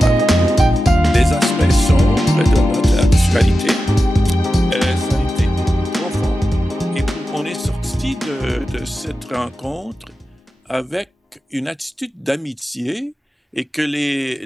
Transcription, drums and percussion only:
0.01 kick, closed hi-hat, tambourine
0.19 closed hi-hat
0.29 snare, clap, closed hi-hat, tambourine
0.48 closed hi-hat
0.57 kick, closed hi-hat, tambourine
0.76 closed hi-hat
0.86 kick, closed hi-hat, tambourine
1.04 snare, closed hi-hat
1.14 kick, closed hi-hat, tambourine
1.33 closed hi-hat
1.42 snare, clap, closed hi-hat, tambourine
1.61 closed hi-hat
1.70 kick, open hi-hat, tambourine
1.89 kick, closed hi-hat
1.99 kick, closed hi-hat
2.17 snare, closed hi-hat
2.27 closed hi-hat, tambourine
2.46 kick, closed hi-hat
2.56 kick, closed hi-hat
2.74 closed hi-hat
2.84 kick, open hi-hat
3.02 kick, closed hi-hat
3.12 kick, closed hi-hat, crash, tambourine
3.31 closed hi-hat
3.41 kick, closed hi-hat, tambourine
3.59 closed hi-hat
3.69 snare, clap, closed hi-hat, tambourine
3.88 closed hi-hat
3.97 kick, closed hi-hat, tambourine
4.16 kick, closed hi-hat
4.25 closed hi-hat
4.44 closed hi-hat
4.54 kick, closed hi-hat, tambourine
4.72 closed hi-hat
4.82 snare, clap, closed hi-hat, tambourine
5.01 closed hi-hat
5.10 kick, closed hi-hat, tambourine
5.29 closed hi-hat
5.38 kick, closed hi-hat
5.57 closed hi-hat
5.67 kick, closed hi-hat
5.85 closed hi-hat
5.95 snare, clap, closed hi-hat
6.14 closed hi-hat
6.23 kick, closed hi-hat
6.42 kick, closed hi-hat
6.52 kick, closed hi-hat
6.70 closed hi-hat
6.80 closed hi-hat
6.99 kick, closed hi-hat
7.08 snare, clap, closed hi-hat
7.27 closed hi-hat
7.37 closed hi-hat
7.55 closed hi-hat
7.65 kick, closed hi-hat
7.84 closed hi-hat
7.93 kick, closed hi-hat
8.12 closed hi-hat
8.21 snare, clap, closed hi-hat
8.40 closed hi-hat
8.50 kick, closed hi-hat
8.68 kick, closed hi-hat
8.78 closed hi-hat
8.97 closed hi-hat
9.06 kick, closed hi-hat
9.25 closed hi-hat
9.35 snare, clap, closed hi-hat
9.53 closed hi-hat
9.63 kick, closed hi-hat
9.82 closed hi-hat
9.91 kick, closed hi-hat
10.10 snare, closed hi-hat
10.20 kick, closed hi-hat
10.38 closed hi-hat
10.47 snare, clap, closed hi-hat
10.66 closed hi-hat
10.76 kick, open hi-hat
10.95 kick, closed hi-hat

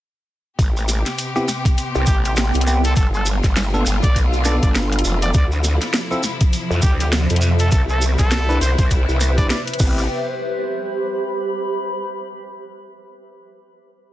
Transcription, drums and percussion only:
0.59 kick, closed hi-hat, maracas
0.77 maracas
0.89 snare, closed hi-hat, maracas
1.06 snare, closed hi-hat, maracas
1.18 closed hi-hat, maracas
1.36 maracas
1.48 snare, maracas
1.65 kick, closed hi-hat, maracas
1.78 closed hi-hat, maracas
1.95 maracas
2.06 kick, snare, closed hi-hat, maracas
2.25 closed hi-hat, maracas
2.36 snare, closed hi-hat, maracas
2.54 closed hi-hat, maracas
2.61 closed hi-hat
2.67 maracas
2.84 closed hi-hat, maracas
2.96 kick, closed hi-hat, maracas
3.14 maracas
3.26 closed hi-hat, maracas
3.43 kick, snare, closed hi-hat, maracas
3.56 snare, closed hi-hat, maracas
3.74 maracas
3.86 closed hi-hat, maracas
4.03 kick, closed hi-hat, maracas
4.16 kick, closed hi-hat, maracas
4.33 maracas
4.45 snare, closed hi-hat, maracas
4.63 kick, closed hi-hat, maracas
4.75 snare, closed hi-hat, maracas
4.92 closed hi-hat, maracas
4.99 closed hi-hat
5.04 maracas
5.22 closed hi-hat, maracas
5.34 kick, closed hi-hat, maracas
5.52 maracas
5.64 snare, closed hi-hat, maracas
5.81 snare, closed hi-hat, maracas
5.94 snare, closed hi-hat, maracas
6.11 maracas
6.23 snare, maracas
6.41 kick, closed hi-hat, maracas
6.53 closed hi-hat, maracas
6.71 maracas
6.82 kick, snare, closed hi-hat, maracas
7.00 closed hi-hat, maracas
7.13 snare, closed hi-hat, maracas
7.29 closed hi-hat, maracas
7.36 closed hi-hat
7.41 maracas
7.59 closed hi-hat, maracas
7.71 kick, closed hi-hat, maracas
7.89 maracas
8.01 maracas
8.18 kick, snare, closed hi-hat, maracas
8.31 snare, closed hi-hat, maracas
8.50 maracas
8.61 closed hi-hat, maracas
8.78 kick, closed hi-hat, maracas
8.91 kick, closed hi-hat, maracas
9.09 maracas
9.21 snare, closed hi-hat, maracas
9.38 kick, closed hi-hat, maracas
9.50 snare, closed hi-hat, maracas
9.67 closed hi-hat, maracas
9.73 closed hi-hat
9.79 kick, crash, maracas
9.98 maracas

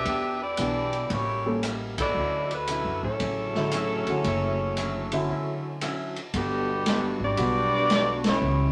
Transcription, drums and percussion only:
0.05 kick, ride
0.57 hi-hat pedal, ride
0.93 ride
1.10 kick, ride
1.63 cross-stick, hi-hat pedal, ride
1.98 kick, ride
2.51 ride
2.67 hi-hat pedal, ride
3.20 kick, ride
3.55 snare
3.71 cross-stick, hi-hat pedal, ride
4.07 ride
4.24 kick, ride
4.77 hi-hat pedal, ride
5.12 ride
5.29 kick
5.81 cross-stick, hi-hat pedal, ride
6.16 ride
6.34 kick, ride
6.86 snare, hi-hat pedal, ride
7.37 kick, ride
7.90 snare, hi-hat pedal, ride
8.24 snare, ride

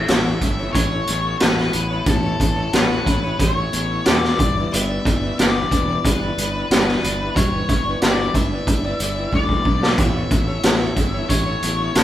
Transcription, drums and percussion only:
0.08 snare, closed hi-hat
0.41 kick, closed hi-hat
0.75 kick, closed hi-hat
1.07 closed hi-hat
1.40 snare, closed hi-hat
1.57 snare
1.73 closed hi-hat
2.06 kick, closed hi-hat
2.40 kick, closed hi-hat
2.73 snare, closed hi-hat
3.06 kick, closed hi-hat
3.40 kick, closed hi-hat
3.73 closed hi-hat
4.05 snare, closed hi-hat
4.24 snare
4.39 kick, closed hi-hat
4.73 closed hi-hat
5.05 kick, closed hi-hat
5.39 snare, closed hi-hat
5.71 kick, closed hi-hat
6.05 kick, closed hi-hat
6.38 closed hi-hat
6.71 snare, closed hi-hat
6.88 snare
7.04 closed hi-hat
7.36 kick, closed hi-hat
7.69 kick, closed hi-hat
8.02 snare, closed hi-hat
8.34 kick, closed hi-hat
8.67 kick, closed hi-hat
9.00 closed hi-hat
9.33 kick
9.49 kick
9.65 kick
9.83 snare
9.98 kick, closed hi-hat
10.31 kick, closed hi-hat
10.63 snare, closed hi-hat
10.96 kick, closed hi-hat
11.29 kick, closed hi-hat
11.62 closed hi-hat
11.95 snare, closed hi-hat

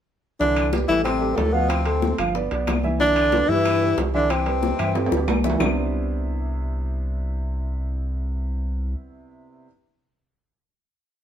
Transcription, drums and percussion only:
0.40 high bongo, high conga
0.56 high conga, high timbale, claves
0.73 high bongo, high conga, high timbale, low timbale
0.89 high conga
1.05 high bongo, high timbale, claves
1.21 high conga
1.38 high bongo, low bongo, high conga, high timbale, low timbale
1.70 high bongo, high conga, high timbale, claves
1.86 high conga, high timbale
2.02 high bongo, high conga, low timbale
2.18 high bongo, high timbale, claves
2.35 high bongo, high conga
2.51 high bongo, high conga, high timbale
2.67 high bongo, low bongo, high conga, high timbale, low timbale, claves
2.83 high bongo, high conga
3.00 high bongo
3.16 high timbale, claves
3.32 high bongo, high conga, high timbale, low timbale
3.49 high conga
3.65 high bongo, high conga, high timbale, claves
3.81 high conga
3.98 high bongo, low bongo, high conga, high timbale, low timbale
4.30 high bongo, high conga, high timbale, claves
4.46 high conga, high timbale
4.63 high bongo, high conga, low timbale
4.79 high bongo, high timbale, claves
4.95 high bongo, high conga, high timbale
5.06 high timbale
5.12 high bongo, high conga
5.17 high timbale
5.28 high conga, low timbale, claves
5.44 low bongo, high conga
5.50 low timbale
5.60 low bongo, low conga, low timbale, claves

